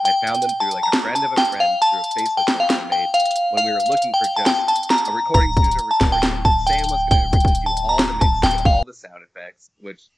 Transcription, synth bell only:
X:1
M:4/4
L:1/16
Q:1/4=136
K:Dm
V:1 name="Synth bell"
g4- g a2 b z2 a2 g2 f2 | a4- a g2 f z2 g2 f4 | f4- f g2 a g2 a2 b4 | b4- b a2 g z2 a2 g4 |
g4- g a2 b z2 a2 g2 f2 |]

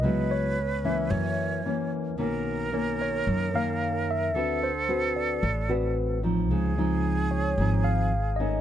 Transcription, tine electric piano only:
X:1
M:4/4
L:1/8
Q:1/4=111
K:Db
V:1 name="Tine electric piano"
e d2 _f3 z2 | z3 ^c2 f2 =e- | =e c2 =d3 z2 | z3 d2 f2 e |]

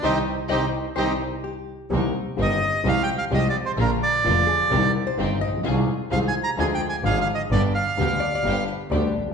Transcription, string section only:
X:1
M:4/4
L:1/8
Q:1/4=128
K:Cm
V:1 name="String section"
[CEG] z [CEG] z [CEG] z3 | [CEB] z [CEB] z [A,FG] z [A,FG] z | [B,DF] z [B,DF] z [CEG] z [CEG] z | [CFA] z [CFA] z [DFA] z [DFA] z |
[=B,DG] z [B,DG] z [B,DG] z [B,DG] z |]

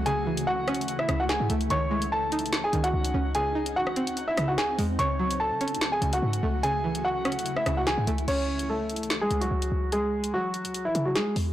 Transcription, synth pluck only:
X:1
M:4/4
L:1/8
Q:1/4=146
K:C#m
V:1 name="Synth pluck" clef=bass
C, E,2 C2 C,2 A, | D, G,2 D2 D,2 C | C,, D2 ^B,2 C,,2 G, | C, F,2 C2 C,2 A, |
C, E,2 C2 C,2 A, | z8 | z8 |]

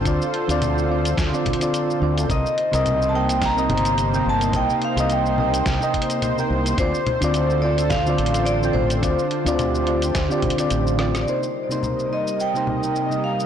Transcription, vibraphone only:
X:1
M:4/4
L:1/16
Q:"Swing 16ths" 1/4=107
K:Cdor
V:1 name="Vibraphone"
z16 | e4- e3/2 a/2 g2 b6 a2 | g2 f2 g6 z6 | c6 d2 f4 d2 c2- |
c12 z3 z/2 d/2 | c6 e2 g6 f2 |]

